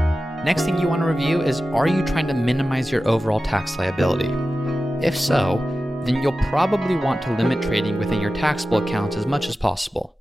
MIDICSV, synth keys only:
0, 0, Header, 1, 2, 480
1, 0, Start_track
1, 0, Tempo, 857143
1, 322, Time_signature, 4, 2, 24, 8
1, 5335, End_track
2, 0, Start_track
2, 0, Title_t, "Synth keys"
2, 0, Program_c, 0, 88
2, 0, Control_c, 0, 64, 127
2, 0, Note_on_c, 0, 51, 91
2, 0, Note_on_c, 0, 58, 79
2, 0, Note_on_c, 0, 66, 75
2, 0, Note_on_c, 0, 75, 55
2, 0, Note_on_c, 0, 77, 62
2, 0, Note_on_c, 0, 78, 65
2, 0, Note_on_c, 0, 80, 71
2, 0, Note_on_c, 0, 82, 73
2, 0, Note_on_c, 0, 85, 64
2, 201, Note_off_c, 0, 78, 0
2, 203, Note_off_c, 0, 75, 0
2, 211, Note_on_c, 0, 75, 61
2, 313, Note_off_c, 0, 51, 0
2, 313, Note_on_c, 0, 51, 96
2, 319, Note_on_c, 0, 61, 91
2, 324, Note_off_c, 0, 66, 0
2, 324, Note_on_c, 0, 66, 95
2, 327, Note_on_c, 0, 68, 94
2, 328, Control_c, 0, 64, 0
2, 330, Note_off_c, 0, 80, 0
2, 332, Note_off_c, 0, 58, 0
2, 332, Note_off_c, 0, 77, 0
2, 332, Note_off_c, 0, 82, 0
2, 332, Note_off_c, 0, 85, 0
2, 332, Note_on_c, 0, 77, 107
2, 429, Control_c, 0, 64, 127
2, 439, Note_off_c, 0, 75, 0
2, 609, Note_off_c, 0, 51, 0
2, 612, Note_off_c, 0, 61, 0
2, 614, Note_off_c, 0, 66, 0
2, 616, Note_off_c, 0, 68, 0
2, 619, Note_off_c, 0, 77, 0
2, 684, Note_on_c, 0, 51, 66
2, 690, Note_on_c, 0, 61, 66
2, 694, Note_on_c, 0, 66, 66
2, 699, Note_on_c, 0, 68, 62
2, 704, Note_on_c, 0, 75, 78
2, 972, Note_off_c, 0, 51, 0
2, 975, Note_off_c, 0, 61, 0
2, 977, Note_off_c, 0, 66, 0
2, 979, Note_off_c, 0, 68, 0
2, 982, Note_off_c, 0, 75, 0
2, 1033, Note_on_c, 0, 51, 85
2, 1038, Note_on_c, 0, 61, 77
2, 1043, Note_on_c, 0, 66, 71
2, 1047, Note_on_c, 0, 68, 73
2, 1051, Note_on_c, 0, 80, 93
2, 1429, Note_off_c, 0, 51, 0
2, 1431, Note_off_c, 0, 61, 0
2, 1434, Note_off_c, 0, 66, 0
2, 1436, Note_off_c, 0, 68, 0
2, 1438, Note_off_c, 0, 80, 0
2, 1895, Note_on_c, 0, 85, 59
2, 1899, Note_on_c, 0, 82, 50
2, 1998, Note_off_c, 0, 85, 0
2, 2000, Note_off_c, 0, 82, 0
2, 2005, Note_on_c, 0, 87, 65
2, 2126, Note_off_c, 0, 87, 0
2, 2135, Note_on_c, 0, 82, 60
2, 2139, Note_on_c, 0, 78, 51
2, 2234, Note_on_c, 0, 49, 102
2, 2238, Note_on_c, 0, 59, 90
2, 2243, Note_on_c, 0, 64, 93
2, 2248, Note_on_c, 0, 66, 96
2, 2250, Control_c, 0, 64, 0
2, 2253, Note_on_c, 0, 75, 109
2, 2360, Control_c, 0, 64, 127
2, 2361, Note_off_c, 0, 82, 0
2, 2363, Note_off_c, 0, 78, 0
2, 2530, Note_off_c, 0, 49, 0
2, 2532, Note_off_c, 0, 59, 0
2, 2534, Note_off_c, 0, 64, 0
2, 2536, Note_off_c, 0, 66, 0
2, 2539, Note_off_c, 0, 75, 0
2, 2605, Note_on_c, 0, 49, 69
2, 2609, Note_on_c, 0, 59, 64
2, 2614, Note_on_c, 0, 64, 65
2, 2618, Note_on_c, 0, 66, 66
2, 2623, Note_on_c, 0, 75, 80
2, 2892, Note_off_c, 0, 49, 0
2, 2894, Note_off_c, 0, 59, 0
2, 2897, Note_off_c, 0, 64, 0
2, 2899, Note_off_c, 0, 66, 0
2, 2901, Note_off_c, 0, 75, 0
2, 2954, Note_on_c, 0, 49, 86
2, 2958, Note_on_c, 0, 59, 72
2, 2963, Note_on_c, 0, 64, 78
2, 2967, Note_on_c, 0, 66, 75
2, 2973, Note_on_c, 0, 75, 86
2, 3349, Note_off_c, 0, 49, 0
2, 3352, Note_off_c, 0, 59, 0
2, 3354, Note_off_c, 0, 64, 0
2, 3356, Note_off_c, 0, 66, 0
2, 3359, Note_off_c, 0, 75, 0
2, 3445, Note_on_c, 0, 82, 71
2, 3564, Note_off_c, 0, 82, 0
2, 3575, Note_on_c, 0, 80, 67
2, 3575, Note_on_c, 0, 83, 61
2, 3579, Note_off_c, 0, 80, 0
2, 3579, Note_on_c, 0, 80, 54
2, 3678, Note_off_c, 0, 83, 0
2, 3680, Note_off_c, 0, 80, 0
2, 3687, Note_on_c, 0, 76, 72
2, 3687, Note_on_c, 0, 85, 69
2, 3691, Note_on_c, 0, 82, 62
2, 3805, Note_off_c, 0, 76, 0
2, 3808, Note_off_c, 0, 85, 0
2, 3810, Note_off_c, 0, 82, 0
2, 3817, Note_on_c, 0, 75, 64
2, 3817, Note_on_c, 0, 83, 69
2, 3820, Note_on_c, 0, 80, 53
2, 3917, Note_off_c, 0, 75, 0
2, 3919, Note_off_c, 0, 83, 0
2, 3921, Note_off_c, 0, 80, 0
2, 3926, Note_on_c, 0, 82, 62
2, 3927, Note_on_c, 0, 73, 68
2, 3930, Note_on_c, 0, 78, 57
2, 4047, Note_off_c, 0, 82, 0
2, 4049, Note_off_c, 0, 78, 0
2, 4055, Note_on_c, 0, 80, 57
2, 4058, Note_on_c, 0, 76, 49
2, 4148, Note_off_c, 0, 73, 0
2, 4155, Note_on_c, 0, 53, 102
2, 4160, Note_on_c, 0, 63, 98
2, 4165, Note_on_c, 0, 67, 94
2, 4168, Control_c, 0, 64, 0
2, 4169, Note_on_c, 0, 68, 91
2, 4174, Note_on_c, 0, 70, 115
2, 4268, Control_c, 0, 64, 127
2, 4281, Note_off_c, 0, 80, 0
2, 4283, Note_off_c, 0, 76, 0
2, 4450, Note_off_c, 0, 53, 0
2, 4453, Note_off_c, 0, 63, 0
2, 4455, Note_off_c, 0, 67, 0
2, 4457, Note_off_c, 0, 68, 0
2, 4460, Note_off_c, 0, 70, 0
2, 4525, Note_on_c, 0, 53, 71
2, 4530, Note_on_c, 0, 63, 70
2, 4534, Note_on_c, 0, 67, 66
2, 4540, Note_on_c, 0, 68, 66
2, 4543, Note_on_c, 0, 70, 80
2, 4812, Note_off_c, 0, 53, 0
2, 4815, Note_off_c, 0, 63, 0
2, 4817, Note_off_c, 0, 67, 0
2, 4820, Note_off_c, 0, 68, 0
2, 4821, Note_off_c, 0, 70, 0
2, 4877, Note_on_c, 0, 53, 81
2, 4881, Note_on_c, 0, 63, 75
2, 4886, Note_on_c, 0, 67, 75
2, 4891, Note_on_c, 0, 68, 75
2, 4895, Note_on_c, 0, 70, 88
2, 5271, Note_off_c, 0, 53, 0
2, 5273, Note_off_c, 0, 63, 0
2, 5275, Note_off_c, 0, 67, 0
2, 5278, Note_off_c, 0, 68, 0
2, 5280, Note_off_c, 0, 70, 0
2, 5335, End_track
0, 0, End_of_file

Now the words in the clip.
Next thing you want to review is are you trying to minimize your overall tax liability? If so, then you'll probably want to limit trading within your taxable accounts as much as possible.